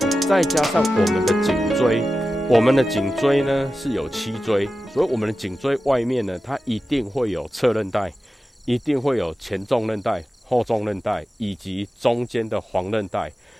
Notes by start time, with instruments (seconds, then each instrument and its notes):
Already playing: grand piano F#3 A3 C#4 A4, french horn section F#3 C#4 A4
0.01 felt piano C#4 C#5, closed hi-hat
0.11 closed hi-hat
0.22 closed hi-hat
0.43 closed hi-hat
0.50 closed hi-hat
0.57 closed hi-hat
0.64 clap, closed hi-hat
0.75 felt piano A3 A4
0.85 closed hi-hat
0.96 felt piano G#3 G#4
1.07 felt piano F#3 F#4, closed hi-hat
1.28 felt piano G#3 G#4, closed hi-hat
1.46 grand piano E3 G#3 C#4, french horn section E3 G#4, felt piano D#4 D#5
1.52 grand piano G#4
1.70 felt piano C#4 C#5
2.54 felt piano D#4 D#5
2.97 felt piano E4 E5
3.18 felt piano D#4 D#5
3.39 felt piano C#4 C#5
4.13 felt piano A3 A4
4.34 felt piano G#3 G#4
4.45 felt piano F#3 F#4
4.66 felt piano G#3 G#4
4.84 grand piano F#3 A3 C#4, french horn section F#3 C#4 A4, felt piano D#4 D#5
4.89 grand piano A4
5.08 felt piano C#4 C#5
5.92 felt piano D#4 D#5
6.35 felt piano E4 E5
6.56 felt piano D#4 D#5
6.77 felt piano C#4 C#5
7.51 felt piano A3 A4
7.72 felt piano G#3 G#4
7.83 felt piano F#3 F#4
8.04 felt piano G#3 G#4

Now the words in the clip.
再加上我们的颈椎。我们的颈椎呢是有七椎，所以我们的颈椎外面呢，它一定会有侧韧带，一定会有前纵韧带、后纵韧带以及中间的黄韧带。